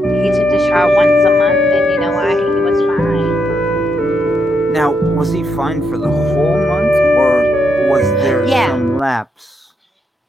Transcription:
X:1
M:3/4
L:1/16
Q:1/4=60
K:D
V:1 name="Clarinet"
d6 c2 B G3 | B4 A6 z2 | d6 c2 B4 |]
V:2 name="Grand piano"
B,,, G D G D G D G D G D G | A,,, E A E D E A E A,,, E C E | D,, F A F D F A F G,, E B, E |]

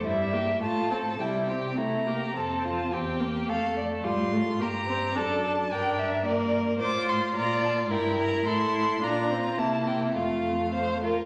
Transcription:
X:1
M:2/4
L:1/8
Q:1/4=107
K:F
V:1 name="Violin"
e2 a2 | g2 b2 | a2 g2 | f d c'2 |
b2 a2 | g e d z | d' c' b a | g b c'2 |
b2 a g | f3 B |]
V:2 name="Violin"
E G F A | E G E G | A F G2 | A2 F2 |
G2 A A | B2 B2 | c2 d2 | B2 A2 |
F2 E2 | F2 c F |]
V:3 name="Viola"
G, B, A, C | G, C A, B, | C2 C B, | A,2 G, A, |
B, C D2 | D2 B,2 | F2 F2 | E2 E2 |
D C B,2 | A,3 z |]
V:4 name="Cello" clef=bass
G,,2 A,,2 | C,3 z | F,,2 E,,2 | F,,2 A,,2 |
G,,2 ^F,,2 | G,,4 | A,,2 B,,2 | G,,2 A,,2 |
B,,2 C,2 | F,,3 z |]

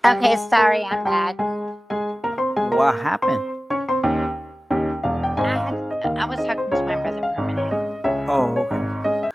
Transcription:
X:1
M:2/4
L:1/16
Q:"Swing 16ths" 1/4=90
K:Ab
V:1 name="Upright piano"
[G,Gg] [A,Aa]2 [B,Bb]2 [A,Aa] [G,Gg]2 | [A,Aa]3 [A,Aa]2 [B,Bb] [Ccc'] [A,Aa] | [B,Bb]3 [Ccc']3 [Ddd'] [Ccc'] | [E,,DEG]2 z2 [E,,DEG]2 f g |
[cea] f2 e f2 e c | [FAd] e2 f2 d e2 | [Ad_f]3 d3 e f |]
V:2 name="Upright piano" clef=bass
z8 | z8 | z8 | z6 [_F,,,_F,,]2 |
[A,,,A,,]2 [CEA]2 [E,,E,]2 [CEA]2 | [D,,D,]2 [A,DA]2 [A,,,A,,]2 [A,DA]2 | [D,,D,]2 [A,DA]2 [A,,,A,,]2 [A,DA]2 |]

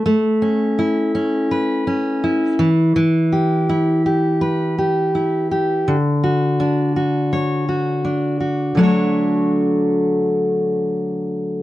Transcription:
X:1
M:4/4
L:1/8
Q:"Swing 16ths" 1/4=83
K:D
V:1 name="Steel-string acoustic guitar"
A, C E C B C E E, | E, G E G B G E G | D, F D F c F D F | [D,F,A,DFc]8 |]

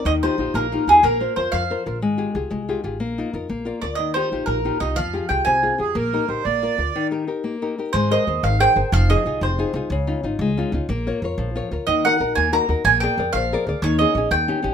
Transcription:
X:1
M:6/8
L:1/16
Q:3/8=122
K:Eb
V:1 name="Mandolin"
e2 c4 B4 A2 | B4 c2 f6 | z12 | z8 z2 d2 |
e2 c4 B4 e2 | f4 g2 a6 | z12 | z12 |
[K:Ab] c2 e4 f2 g4 | f2 e4 c6 | z12 | z12 |
e2 _g4 a2 b4 | a2 g4 f6 | d2 e4 g6 |]
V:2 name="Accordion"
z12 | z12 | z12 | z12 |
z12 | z8 z2 A2 | B4 c2 d6- | d2 z8 z2 |
[K:Ab] z12 | z12 | z12 | z12 |
z12 | z12 | z12 |]
V:3 name="Nylon-string guitar"
E,2 [EFG]2 [EFG]2 B,2 [EFG]2 [EFG]2 | B,2 [FBc]2 [FBc]2 F,2 [FBc]2 [FBc]2 | A,2 [FGA]2 [FGA]2 A,2 [FGA]2 [FGA]2 | B,2 [EFB]2 [EFB]2 B,2 [FBd]2 [FBd]2 |
E,2 [EFG]2 [EFG]2 B,2 [EFG]2 [EFG]2 | F,2 [FGA]2 [FGA]2 C,2 [FA]2 [FGA]2 | B,2 [EGB]2 [EGB]2 B,2 [FBd]2 [FBd]2 | E,2 [EGB]2 [EGB]2 B,2 [EGB]2 [EGB]2 |
[K:Ab] A,2 [ABc]2 [ABc]2 E,2 [ABc]2 [ABc]2 | F,2 [EFA]2 [EFA]2 C,2 [EFA]2 [EFA]2 | D,2 [DEF]2 [DEF]2 A,2 [DEF]2 [DEF]2 | B,2 [FBd]2 [FBd]2 F,2 [FBd]2 [FBd]2 |
E,2 [E_GB]2 [EGB]2 B,2 [EGB]2 [EGB]2 | B,2 [AB=d]2 [ABd]2 F,2 [ABd]2 [ABd]2 | E,2 [DEA]2 [DEA]2 E,2 [DEG]2 [DEG]2 |]
V:4 name="Upright bass" clef=bass
E,,4 B,,,2 B,,,4 E,,2 | B,,,4 F,,2 F,,4 B,,,2 | A,,,4 C,,2 C,,4 A,,,2 | B,,,4 F,,2 B,,,4 D,,2 |
E,,4 B,,,2 B,,,4 C,,2 | F,,4 C,,2 C,,4 F,,2 | B,,,4 B,,,2 B,,,4 D,,2 | z12 |
[K:Ab] A,,,4 E,,2 A,,,4 G,,, z | F,,,4 C,,2 F,,,4 C,, z | D,,4 A,,,2 D,,4 D,, z | B,,,4 F,,2 B,,,4 =D,, z |
E,,4 B,,,2 E,,4 E,, z | B,,,4 F,,2 B,,,4 =D,, z | E,,4 B,,,2 E,,4 =A,,, z |]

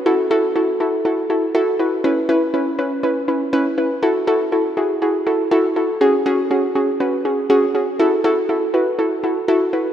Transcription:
X:1
M:4/4
L:1/8
Q:1/4=121
K:F#m
V:1 name="Synth pluck"
[EFA] [EFA] [EFA] [EFA] [EFA] [EFA] [EFA] [EFB] | [CEB] [CEB] [CEB] [CEB] [CEB] [CEB] [CEB] [CEB] | [EFA] [EFA] [EFA] [EFG] [EFG] [EFA] [EFA] [EFA] | [CFG] [CFG] [CFG] [CFG] [CFB] [CFG] [CFG] [CFG] |
[EFA] [EFA] [EFA] [EFB] [EFA] [EFA] [EFA] [EFB] |]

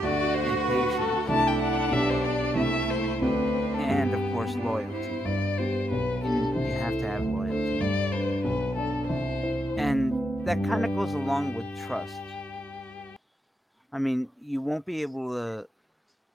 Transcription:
X:1
M:2/4
L:1/16
Q:1/4=91
K:G
V:1 name="Violin"
d2 c2 B2 A2 | a g f2 e c d2 | e2 c2 B3 A | G4 z2 c2 |
d2 c2 B2 A2 | c4 z2 c2 | d2 c2 B2 A2 | c4 z4 |
G8- | G8 |]
V:2 name="Cello"
F8 | E4 D4 | E4 D4 | B,4 D2 E2 |
z8 | z8 | z8 | z8 |
z8 | z8 |]
V:3 name="Grand piano"
[D,,A,DF]8 | [C,,A,DA]4 [B,,,B,DG]4 | [C,,A,CE]4 [D,,A,CF]4 | [G,,G,B,G]8 |
G,,2 [B,G]2 B,,,2 [DG]2 | C,,2 [EA]2 D,,2 [DA]2 | G,,2 [DB]2 B,,,2 [Dd]2 | C,,2 [Ec]2 D,,2 [CB]2 |
[G,,G,DBd]8- | [G,,G,DBd]8 |]
V:4 name="Violin"
F8 | D8 | A,4 C4 | B,6 z2 |
z8 | z8 | z8 | z8 |
z8 | z8 |]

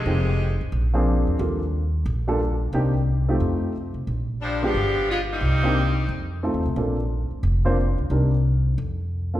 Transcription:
X:1
M:4/4
L:1/8
Q:"Swing" 1/4=179
K:Bb
V:1 name="Grand piano"
[F,_A,CEG] z4 [F,B,CD_A]3 | [G,B,DFA] z4 [G,B,DFA] z2 | [B,CDEG] z2 [A,CEFG]3 z2 | z3 [_A,_CDFG] z4 |
z [B,CDEG] z4 [A,CEFA] z | [B,CDFA] z4 [B,CDFc] z2 | [G,CDEB] z6 [B,CDFA] |]
V:2 name="Saxophone section"
[C,E,_A,]3 z4 z | z8 | z8 | z2 [F,G,CD] [F,_CDG]3 [_A,=B,DF] [G,_B,=CE]- |
[G,B,CE]4- [G,B,CE] z3 | z8 | z8 |]
V:3 name="Upright bass" clef=bass
F,,,3 A,,, B,,,3 =E,, | E,,4 B,,,4 | C,,4 F,,3 C,, | B,,,4 G,,,4 |
C,,4 F,,2- (3F,, E,, C,, | B,,,3 z F,,,3 _D,, | C,,4 F,,4 |]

